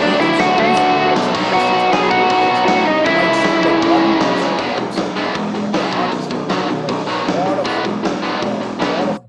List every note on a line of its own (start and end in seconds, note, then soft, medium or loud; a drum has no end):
0.00 0.15 D2 medium
0.00 0.57 D3 medium
0.00 0.60 F#3 loud
0.00 0.58 A3 loud
0.00 0.56 D4 loud
0.00 0.19 D4 medium
0.00 0.20 D5 loud
0.00 crash medium
0.20 0.34 D2 medium
0.20 0.38 E4 medium
0.20 0.39 E5 loud
0.39 0.54 D2 medium
0.39 0.57 F#4 medium
0.39 0.57 F#5 loud
0.39 snare loud
0.39 crash medium
0.58 0.72 D2 loud
0.58 1.33 D3 medium
0.58 1.33 F#3 medium
0.58 1.34 A3 medium
0.58 1.33 D4 medium
0.58 1.12 F#4 medium
0.58 1.12 F#5 medium
0.58 kick medium
0.77 0.92 D2 loud
0.77 kick loud
0.77 crash medium
0.96 1.10 D2 medium
1.16 1.30 B2 loud
1.16 snare loud
1.16 crash medium
1.33 1.49 B1 loud
1.33 2.09 B2 loud
1.33 2.09 F#3 medium
1.33 2.10 B3 loud
1.33 2.08 D#4 loud
1.33 kick loud
1.33 crash loud
1.53 1.68 B1 loud
1.53 1.89 F#4 medium
1.53 1.92 F#5 loud
1.53 crash medium
1.74 1.87 B1 medium
1.92 2.07 B1 medium
1.92 2.10 G#4 medium
1.92 2.10 G#5 loud
1.92 snare loud
1.92 crash medium
2.09 2.25 B1 medium
2.09 2.87 B2 medium
2.09 2.86 F#3 medium
2.09 2.86 B3 medium
2.09 2.85 D#4 medium
2.09 2.63 F#4 medium
2.09 2.66 F#5 loud
2.09 kick loud
2.30 2.44 B1 loud
2.30 kick loud
2.30 crash medium
2.50 2.64 B1 medium
2.65 2.82 A2 medium
2.65 2.84 F#4 medium
2.65 2.85 F#5 loud
2.65 snare loud
2.65 crash medium
2.85 3.01 C2 loud
2.85 3.04 D#4 medium
2.85 3.06 D#5 medium
3.04 3.20 C#2 medium
3.04 3.80 C#3 medium
3.04 3.81 E3 medium
3.04 3.82 G#3 loud
3.04 3.82 C#4 loud
3.04 4.16 E4 medium
3.04 4.17 E5 medium
3.04 kick loud
3.04 crash medium
3.26 3.40 C#2 loud
3.44 3.59 C#2 medium
3.44 snare loud
3.44 crash medium
3.63 3.77 C#2 medium
3.63 kick loud
3.81 3.97 C#2 loud
3.81 4.57 C#3 medium
3.81 4.57 E3 medium
3.81 4.58 G#3 medium
3.81 4.59 C#4 medium
3.81 kick loud
3.81 crash medium
4.03 4.16 C#2 medium
4.20 4.34 B2 loud
4.20 snare loud
4.20 crash medium
4.39 4.54 C#2 medium
4.39 snare medium
4.59 4.70 E1 medium
4.59 4.77 E3 medium
4.59 4.77 G#3 medium
4.59 4.77 B3 medium
4.59 kick loud
4.59 open hi-hat medium
4.77 4.90 B1 medium
4.77 4.95 E3 medium
4.77 4.95 G#3 medium
4.77 kick medium
4.77 open hi-hat medium
4.96 5.09 E1 medium
4.96 5.14 E3 medium
4.96 5.14 G#3 medium
4.96 snare loud
4.96 open hi-hat medium
5.16 5.28 E1 medium
5.16 5.33 E3 medium
5.16 5.34 G#3 loud
5.16 5.34 B3 medium
5.16 open hi-hat medium
5.34 5.47 E1 medium
5.34 5.52 E3 medium
5.34 5.53 G#3 medium
5.34 kick loud
5.34 open hi-hat medium
5.54 5.66 E1 medium
5.54 5.71 E3 medium
5.54 5.71 G#3 medium
5.54 open hi-hat medium
5.73 5.86 C#2 medium
5.73 5.91 E3 medium
5.73 5.92 G#3 medium
5.73 5.92 B3 medium
5.73 snare loud
5.73 open hi-hat medium
5.92 6.04 B1 medium
5.92 6.10 B2 medium
5.92 6.11 D#3 medium
5.92 6.11 F#3 loud
5.92 kick loud
5.92 open hi-hat medium
6.11 6.24 B1 medium
6.11 6.29 B2 medium
6.11 6.29 D#3 medium
6.11 open hi-hat medium
6.30 6.42 B1 medium
6.30 6.48 B2 medium
6.30 6.48 D#3 medium
6.30 kick medium
6.30 open hi-hat medium
6.49 6.62 B1 medium
6.49 6.67 B2 medium
6.49 6.68 D#3 medium
6.49 6.68 F#3 loud
6.49 snare loud
6.49 open hi-hat medium
6.69 6.81 B1 medium
6.69 6.86 B2 medium
6.69 6.86 D#3 medium
6.69 open hi-hat medium
6.88 7.00 B1 loud
6.88 7.05 B2 medium
6.88 7.06 D#3 medium
6.88 kick loud
6.88 open hi-hat medium
7.06 7.19 B1 medium
7.06 7.25 B2 medium
7.06 7.25 D#3 medium
7.06 7.25 F#3 medium
7.06 open hi-hat medium
7.26 7.38 F#2 medium
7.26 7.44 B2 medium
7.26 7.44 D#3 medium
7.26 snare loud
7.26 open hi-hat medium
7.46 7.57 B1 medium
7.46 7.63 B2 medium
7.46 7.63 D#3 medium
7.46 open hi-hat medium
7.64 7.77 E1 medium
7.64 7.82 E3 medium
7.64 7.83 G#3 medium
7.64 7.83 B3 loud
7.64 kick loud
7.64 open hi-hat medium
7.84 7.96 B1 medium
7.84 8.01 E3 medium
7.84 8.01 G#3 medium
7.84 kick medium
7.84 open hi-hat soft
8.03 8.14 E1 medium
8.03 8.20 E3 medium
8.03 8.20 G#3 medium
8.03 snare loud
8.03 open hi-hat medium
8.22 8.34 E1 medium
8.22 8.40 E3 medium
8.22 8.40 G#3 medium
8.22 8.41 B3 medium
8.22 open hi-hat soft
8.42 8.54 E1 medium
8.42 8.59 E3 medium
8.42 8.59 G#3 medium
8.42 kick loud
8.42 open hi-hat medium
8.61 8.73 E1 medium
8.61 8.78 E3 medium
8.61 8.78 G#3 medium
8.61 open hi-hat medium
8.80 8.92 E1 medium
8.80 8.98 E3 loud
8.80 8.98 G#3 medium
8.80 8.98 B3 medium
8.80 snare loud
8.80 open hi-hat medium
8.99 9.10 E1 medium
8.99 9.16 E3 medium
8.99 9.16 G#3 medium
8.99 open hi-hat medium